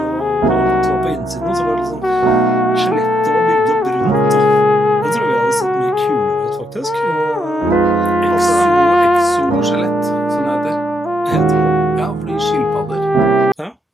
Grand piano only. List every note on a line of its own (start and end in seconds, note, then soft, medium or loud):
0.00 0.41 D#2 soft
0.00 0.42 D#3 soft
0.00 0.42 F#3 soft
0.00 0.41 A#3 soft
0.00 0.43 C#4 soft
0.00 0.41 D#4 soft
0.00 0.42 F4 soft
0.00 0.44 F#4 soft
0.00 0.44 F5 medium
0.42 2.24 C2 soft
0.42 2.24 C3 soft
0.42 2.22 F#3 soft
0.42 2.25 A#3 soft
0.42 2.25 D#4 soft
2.22 4.03 B2 medium
2.22 4.04 F#3 soft
2.22 4.05 A3 soft
2.22 4.05 D#4 soft
2.28 4.06 F5 medium
4.01 7.64 A#2 soft
4.01 7.65 C#3 soft
4.06 7.65 G#3 soft
4.06 7.68 C#4 soft
4.11 7.69 A#4 medium
7.61 9.46 F2 soft
7.61 9.48 F3 soft
7.67 9.48 G#3 soft
7.67 9.50 D#4 soft
7.72 9.52 B4 medium
9.49 11.30 A#2 soft
9.49 11.33 F3 soft
9.49 11.32 G#3 soft
9.49 11.33 D4 soft
9.49 11.33 A#4 soft
11.31 13.16 D#2 soft
11.31 13.16 A#2 soft
11.31 13.16 D#3 soft
11.31 13.17 G#3 soft
11.31 13.17 C#4 soft
11.36 13.18 F5 soft
13.14 13.52 C3 soft
13.14 13.52 G3 soft
13.14 13.52 A#3 soft
13.14 13.52 C#4 soft
13.19 13.52 E4 soft